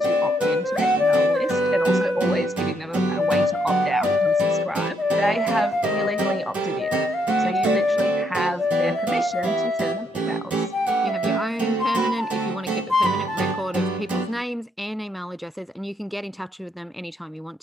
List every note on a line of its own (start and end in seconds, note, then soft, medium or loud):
0.00 0.26 D3 medium
0.00 0.39 D5 medium
0.04 0.26 A3 medium
0.04 0.26 C4 medium
0.04 0.26 F#4 medium
0.04 0.26 A4 medium
0.40 0.52 D3 medium
0.40 0.52 A3 medium
0.40 0.53 C4 medium
0.40 0.53 F#4 medium
0.40 0.53 A4 medium
0.40 0.62 B4 medium
0.63 0.78 C5 medium
0.77 0.99 D3 medium
0.77 0.99 A3 medium
0.77 0.99 C4 medium
0.77 0.99 F#4 medium
0.77 0.99 A4 medium
0.77 0.82 G5 loud
0.81 0.98 F#5 loud
0.99 1.37 D5 loud
1.13 1.25 D3 medium
1.13 1.25 A3 medium
1.13 1.25 C4 medium
1.13 1.25 F#4 medium
1.13 1.25 A4 medium
1.35 1.51 C5 medium
1.49 1.71 G2 medium
1.49 1.71 D3 medium
1.49 1.71 F#3 medium
1.49 1.71 B3 medium
1.49 1.71 D4 medium
1.49 1.71 G4 medium
1.49 2.58 B4 medium
1.85 1.97 G2 medium
1.85 1.97 D3 medium
1.85 1.97 F#3 medium
1.85 1.97 B3 medium
1.85 1.97 D4 medium
1.85 1.97 G4 medium
2.20 2.43 G2 medium
2.20 2.43 D3 medium
2.20 2.43 F#3 medium
2.20 2.43 B3 medium
2.20 2.43 D4 medium
2.20 2.43 G4 medium
2.56 2.68 G2 medium
2.56 2.69 D3 medium
2.56 2.69 F#3 medium
2.56 2.69 B3 medium
2.56 2.69 D4 medium
2.56 2.69 G4 medium
2.93 3.15 G2 medium
2.93 3.15 D3 medium
2.93 3.15 F#3 medium
2.93 3.16 B3 medium
2.93 3.16 D4 medium
2.93 3.16 G4 medium
3.17 3.51 D5 medium
3.30 3.42 G2 medium
3.30 3.42 D3 medium
3.30 3.42 F#3 medium
3.30 3.42 B3 medium
3.30 3.42 D4 medium
3.30 3.42 G4 medium
3.53 3.69 F5 medium
3.67 3.88 G2 medium
3.67 3.88 D3 medium
3.67 3.88 F#3 medium
3.67 3.89 B3 medium
3.67 3.89 D4 medium
3.67 3.89 G4 medium
3.67 3.89 F#5 medium
3.90 4.05 F#5 medium
4.03 4.14 G2 medium
4.03 4.14 D3 medium
4.03 4.14 F#3 medium
4.03 4.14 B3 medium
4.03 4.15 D4 medium
4.03 4.14 G4 medium
4.03 4.62 D5 medium
4.39 4.60 C3 medium
4.39 4.60 E3 medium
4.39 4.60 G3 medium
4.39 4.61 C4 medium
4.39 4.61 E4 medium
4.39 4.61 A4 medium
4.75 4.86 C3 medium
4.75 4.86 E3 medium
4.75 4.86 G3 medium
4.75 4.87 C4 medium
4.75 4.87 E4 medium
4.75 4.87 A4 medium
4.98 5.31 D5 medium
4.98 5.03 D#5 medium
5.10 5.32 C3 medium
5.10 5.32 E3 medium
5.10 5.32 G3 medium
5.10 5.32 C4 medium
5.10 5.32 E4 medium
5.10 5.32 A4 medium
5.34 5.50 E5 medium
5.46 5.58 C3 medium
5.46 5.58 E3 medium
5.46 5.58 G3 medium
5.46 5.59 C4 medium
5.46 5.58 E4 medium
5.46 5.59 A4 medium
5.46 5.70 F5 medium
5.71 5.85 F5 medium
5.83 6.04 C3 medium
5.83 6.05 D#3 medium
5.83 6.04 G3 medium
5.83 6.05 C4 medium
5.83 6.05 G4 medium
5.83 6.05 A4 medium
5.83 6.42 D#5 medium
6.18 6.30 C3 medium
6.18 6.30 D#3 medium
6.18 6.30 G3 medium
6.18 6.30 C4 medium
6.18 6.30 G4 medium
6.18 6.31 A4 medium
6.54 6.76 C3 medium
6.54 6.76 D#3 medium
6.54 6.76 G3 medium
6.54 6.76 C4 medium
6.54 6.76 G4 medium
6.54 6.77 A4 medium
6.79 7.15 D#5 medium
6.91 7.02 C3 medium
6.91 7.03 D#3 medium
6.91 7.03 G3 medium
6.91 7.03 C4 medium
6.91 7.03 G4 medium
6.91 7.03 A4 medium
7.14 7.31 F5 medium
7.27 7.48 D3 medium
7.27 7.48 A3 medium
7.27 7.49 C4 medium
7.27 7.49 F#4 medium
7.27 7.49 A4 medium
7.27 7.51 F#5 medium
7.52 7.67 F#5 medium
7.63 7.74 D3 medium
7.63 7.74 A3 medium
7.63 7.75 C4 medium
7.63 7.75 F#4 medium
7.63 7.75 A4 medium
7.63 8.23 D5 medium
7.98 8.20 D3 medium
7.98 8.20 A3 medium
7.98 8.20 C4 medium
7.98 8.20 F#4 medium
7.98 8.20 A4 medium
8.35 8.46 D3 medium
8.35 8.46 A3 medium
8.35 8.46 C4 medium
8.35 8.47 F#4 medium
8.35 8.47 A4 medium
8.58 8.91 D5 medium
8.71 8.92 E3 medium
8.71 8.92 B3 medium
8.71 8.92 E4 medium
8.71 8.93 G4 medium
8.94 9.09 E5 medium
9.07 9.18 E3 medium
9.07 9.18 B3 medium
9.07 9.18 E4 medium
9.07 9.19 G4 medium
9.07 9.29 F5 medium
9.30 9.44 F5 loud
9.43 9.64 E3 medium
9.43 9.64 B3 medium
9.43 9.65 E4 medium
9.43 9.65 G4 medium
9.43 9.48 F5 medium
9.47 10.02 E5 medium
9.79 9.90 E3 medium
9.79 9.90 B3 medium
9.79 9.90 E4 medium
9.79 9.91 G4 medium
10.15 10.36 E3 medium
10.15 10.36 A3 medium
10.15 10.36 C#4 medium
10.15 10.37 G4 medium
10.51 10.62 E3 medium
10.51 10.62 A3 medium
10.51 10.63 C#4 medium
10.51 10.63 G4 medium
10.73 10.88 G5 medium
10.86 11.08 E3 medium
10.86 11.08 A3 medium
10.86 11.09 C#4 medium
10.86 11.09 G4 medium
10.86 11.09 F#5 medium
11.08 11.45 E5 medium
11.23 11.34 E3 medium
11.23 11.34 A3 medium
11.23 11.34 C#4 medium
11.23 11.34 G4 medium
11.59 11.80 D3 medium
11.59 11.80 A3 medium
11.59 11.81 C4 medium
11.59 11.81 F#4 medium
11.59 11.81 A4 medium
11.80 11.99 C6 medium
11.95 12.06 D3 medium
11.95 12.06 A3 medium
11.95 12.06 C4 medium
11.95 12.07 F#4 medium
11.95 12.06 A4 medium
11.95 12.17 B5 medium
12.17 12.23 A#5 medium
12.22 12.51 A5 medium
12.30 12.52 D3 medium
12.30 12.52 A3 medium
12.30 12.52 C4 medium
12.30 12.52 F#4 medium
12.30 12.53 A4 medium
12.67 12.78 D3 medium
12.67 12.78 A3 medium
12.67 12.78 C4 medium
12.67 12.78 F#4 medium
12.67 12.79 A4 medium
12.90 13.07 C6 loud
13.02 13.24 G2 medium
13.02 13.24 D3 medium
13.02 13.24 F#3 medium
13.02 13.24 B3 medium
13.02 13.24 D4 medium
13.02 13.25 G4 medium
13.02 13.26 B5 medium
13.27 13.60 A5 medium
13.37 13.49 G2 medium
13.37 13.49 D3 medium
13.37 13.50 F#3 medium
13.37 13.50 B3 medium
13.37 13.50 D4 medium
13.37 13.50 G4 medium
13.74 13.95 G2 medium
13.74 13.96 D3 medium
13.74 13.96 F#3 medium
13.74 13.96 B3 medium
13.74 13.96 D4 medium
13.74 13.96 G4 medium
14.09 14.21 G2 medium
14.09 14.21 D3 medium
14.09 14.22 F#3 medium
14.09 14.22 B3 medium
14.09 14.22 D4 medium
14.09 14.22 G4 medium